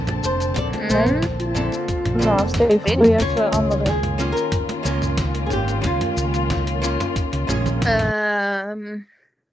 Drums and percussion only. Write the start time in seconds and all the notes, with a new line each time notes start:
0.07 closed hi-hat, mid tom, muted conga
0.24 shaker
0.40 closed hi-hat, shaker
0.56 kick, closed hi-hat, mid tom, muted conga, shaker
0.73 closed hi-hat, high conga
0.90 shaker
1.06 mid tom, shaker
1.22 kick, snare, closed hi-hat, muted conga, shaker
1.40 closed hi-hat
1.55 mid tom, shaker
1.72 muted conga, shaker
1.88 kick, closed hi-hat, shaker
2.05 closed hi-hat, mid tom
2.21 high conga, shaker
2.38 closed hi-hat, muted conga, shaker
2.54 kick, snare, closed hi-hat, mid tom, shaker
2.71 closed hi-hat
2.87 muted conga, low conga, shaker
3.04 closed hi-hat, mid tom, shaker
3.20 kick, closed hi-hat, shaker
3.37 closed hi-hat, high conga
3.53 mid tom, muted conga, shaker
3.71 shaker
3.86 kick, snare, closed hi-hat, shaker
4.03 closed hi-hat, mid tom, muted conga
4.20 shaker
4.37 shaker
4.52 kick, closed hi-hat, mid tom, shaker
4.69 closed hi-hat, muted conga
4.85 high conga, shaker
5.02 closed hi-hat, mid tom, shaker
5.17 kick, snare, closed hi-hat, muted conga, shaker
5.35 closed hi-hat
5.50 mid tom, shaker
5.68 closed hi-hat, shaker
5.84 kick, closed hi-hat, muted conga, shaker
6.01 closed hi-hat, mid tom, high conga
6.17 shaker
6.34 closed hi-hat, muted conga, shaker
6.50 kick, snare, closed hi-hat, mid tom, shaker
6.67 closed hi-hat
6.84 shaker
7.00 closed hi-hat, mid tom, muted conga, shaker
7.16 kick, closed hi-hat, shaker
7.33 closed hi-hat
7.49 mid tom, muted conga, high conga, shaker
7.66 closed hi-hat, low conga, shaker
7.82 kick, snare, closed hi-hat, shaker
7.99 snare, closed hi-hat, mid tom